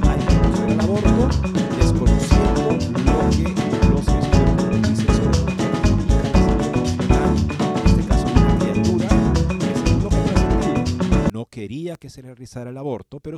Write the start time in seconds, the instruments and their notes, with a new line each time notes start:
0.03 fingered electric bass B1, clean electric guitar D3 A3 D4 F#4, kick, closed hi-hat, shekere
0.17 clean electric guitar D4 F#4, muted fingered electric bass stroke, snare, high conga, shekere
0.28 fingered electric bass A1, clean electric guitar E3 F#3 A3 C#4 G#4, tine electric piano F#3 B3 E4 G#4, kick, closed hi-hat, low conga, claves, shekere
0.43 kick, closed hi-hat, high conga, shekere
0.54 clean electric guitar E3 F#3 A3 C#4 G#4, closed hi-hat, shekere
0.68 fingered electric bass A2, snare, closed hi-hat, high conga, claves, shekere
0.80 clean electric guitar G#3, closed hi-hat, shekere
0.94 snare, closed hi-hat, shekere
1.05 fingered electric bass A2, clean electric guitar E3 F#3 A3 C#4 G#4, tine electric piano F#3 B3 E4 G#4, kick, open hi-hat, high conga, low conga, claves, shekere
1.19 fingered electric bass C#2, closed hi-hat, shekere
1.30 muted clean electric guitar stroke, closed hi-hat, shekere
1.43 clean electric guitar F#3, closed hi-hat, claves, shekere
1.55 clean electric guitar E3 A3 C#4 G#4, snare, closed hi-hat, high conga, shekere
1.70 tine electric piano F#3 B3 E4 G#4, snare, closed hi-hat, shekere
1.80 fingered electric bass G#1, clean electric guitar E3, kick, closed hi-hat, claves, shekere
1.95 high conga, shekere
2.06 fingered electric bass A1, clean electric guitar E3 A3 C#4 G#4, kick, open hi-hat, shekere
2.20 snare, closed hi-hat, shekere
2.31 fingered electric bass B1, clean electric guitar F#3 A3 D4 F#4, tine electric piano F#3 B3 E4 A4, kick, closed hi-hat, low conga, claves, shekere
2.45 kick, snare, closed hi-hat, high conga, shekere
2.56 clean electric guitar D3 A3 D4 F#4, snare, closed hi-hat, shekere
2.70 fingered electric bass B2, clean electric guitar E3 D4, muted clean electric guitar stroke, closed hi-hat, high conga, claves, shekere
2.80 closed hi-hat, shekere
2.95 clean electric guitar F#3, snare, shekere
3.06 fingered electric bass B2, tine electric piano F#3 B3 E4 A4, clean electric guitar A3 D4 F#4, kick, open hi-hat, high conga, low conga, claves, shekere
3.20 fingered electric bass D2, clean electric guitar F#3, low conga, shekere
3.31 closed hi-hat, shekere
3.46 clean electric guitar F#3, closed hi-hat, claves, shekere
3.56 clean electric guitar A3 D4 F#4, snare, closed hi-hat, high conga, shekere
3.70 tine electric piano F#3 B3 E4 A4, snare, closed hi-hat, shekere
3.82 fingered electric bass A1, clean electric guitar F#3, kick, closed hi-hat, high conga, claves, shekere
3.97 closed hi-hat, high conga, shekere
4.07 fingered electric bass B1, clean electric guitar D3 A3 D4 F#4, kick, closed hi-hat, shekere
4.22 clean electric guitar D4 F#4, muted fingered electric bass stroke, snare, shekere
4.32 fingered electric bass A1, clean electric guitar E3 F#3 A3 C#4 G#4, tine electric piano F#3 B3 E4 G#4, kick, closed hi-hat, low conga, claves, shekere
4.46 kick, closed hi-hat, high conga, shekere
4.57 clean electric guitar E3 F#3 A3 C#4 G#4, closed hi-hat, shekere
4.71 fingered electric bass A2, snare, closed hi-hat, claves, shekere
4.83 clean electric guitar G#3, closed hi-hat, shekere
4.97 snare, closed hi-hat, shekere
5.08 fingered electric bass A2, clean electric guitar E3 F#3 A3 C#4 G#4, tine electric piano F#3 B3 E4 G#4, kick, open hi-hat, high conga, low conga, claves, shekere
5.22 fingered electric bass C#2, closed hi-hat, shekere
5.33 clean electric guitar E3, closed hi-hat, shekere
5.48 clean electric guitar F#3, snare, closed hi-hat, claves, shekere
5.58 clean electric guitar E3 A3 C#4 G#4, snare, closed hi-hat, high conga, shekere
5.72 tine electric piano F#3 B3 E4 G#4, snare, closed hi-hat, shekere
5.83 fingered electric bass G#1, clean electric guitar G#3, kick, snare, closed hi-hat, high conga, claves, shekere
5.98 high conga, shekere
6.09 fingered electric bass A1, clean electric guitar E3 A3 C#4 G#4, kick, open hi-hat, shekere
6.23 clean electric guitar A3 C#4 G#4, muted fingered electric bass stroke, snare, closed hi-hat, shekere
6.34 fingered electric bass B1, tine electric piano F#3 B3 E4 A4, clean electric guitar F#3 A3 D4 F#4, kick, closed hi-hat, low conga, claves, shekere
6.48 kick, closed hi-hat, high conga, shekere
6.59 clean electric guitar D3 A3 D4 F#4, snare, closed hi-hat, shekere
6.73 fingered electric bass B2, clean electric guitar E3 D4 F#4, snare, closed hi-hat, claves, shekere
6.85 snare, closed hi-hat, shekere
7.00 clean electric guitar F#3, snare, shekere
7.09 fingered electric bass B2, tine electric piano F#3 B3 E4 A4, clean electric guitar A3 D4 F#4, kick, open hi-hat, high conga, low conga, claves, shekere
7.23 fingered electric bass D2, clean electric guitar F#3, shekere
7.36 closed hi-hat, shekere
7.49 clean electric guitar D3, snare, closed hi-hat, claves, shekere
7.59 clean electric guitar A3 D4 F#4, snare, closed hi-hat, high conga, shekere
7.74 tine electric piano F#3 B3 E4 A4, snare, closed hi-hat, shekere
7.85 fingered electric bass A1, clean electric guitar F#3, kick, closed hi-hat, high conga, claves, shekere
7.99 closed hi-hat, high conga, shekere
8.11 fingered electric bass B1, clean electric guitar D3 A3 D4 F#4, kick, closed hi-hat, shekere
8.25 clean electric guitar D4 F#4, muted fingered electric bass stroke, snare, shekere
8.35 fingered electric bass A1, clean electric guitar E3 F#3 A3 G#4, tine electric piano F#3 B3 E4 G#4, muted clean electric guitar stroke, kick, closed hi-hat, low conga, claves, shekere
8.49 kick, closed hi-hat, high conga, shekere
8.60 clean electric guitar E3 F#3 A3 C#4 G#4, closed hi-hat, shekere
8.74 fingered electric bass A2, clean electric guitar A3 C#4 G#4, closed hi-hat, claves, shekere
8.84 closed hi-hat, shekere
8.98 snare, closed hi-hat, shekere
9.09 fingered electric bass A2, clean electric guitar E3 F#3 A3 C#4 G#4, tine electric piano F#3 B3 E4 F#4, kick, open hi-hat, high conga, low conga, claves, shekere
9.24 fingered electric bass C#2, closed hi-hat, low conga, shekere
9.35 clean electric guitar E3, closed hi-hat, shekere
9.49 clean electric guitar F#3, closed hi-hat, claves, shekere
9.60 clean electric guitar E3 A3 C#4 G#4, snare, closed hi-hat, high conga, shekere
9.75 tine electric piano F#3 B3 E4 G#4, snare, closed hi-hat, shekere
9.86 fingered electric bass G#1, clean electric guitar E3, kick, snare, closed hi-hat, high conga, claves, shekere
10.00 high conga, shekere
10.11 fingered electric bass A1, clean electric guitar E3 A3 C#4 G#4, kick, open hi-hat, shekere
10.25 muted fingered electric bass stroke, snare, closed hi-hat, high conga, shekere
10.34 fingered electric bass B1, tine electric piano F#3 B3 E4 A4, clean electric guitar F#3 A3 D4 F#4, kick, closed hi-hat, low conga, claves, shekere
10.50 kick, closed hi-hat, high conga, shekere
10.61 clean electric guitar D3 A3 D4 F#4, closed hi-hat, shekere
10.75 fingered electric bass B2, clean electric guitar E3, closed hi-hat, claves, shekere
10.86 closed hi-hat, shekere
11.00 clean electric guitar F#3, snare, shekere
11.11 fingered electric bass B2, tine electric piano F#3 B3 E4 A4, clean electric guitar A3 D4, muted clean electric guitar stroke, kick, snare, open hi-hat, high conga, low conga, claves, shekere
11.26 fingered electric bass D2, clean electric guitar F#3, shekere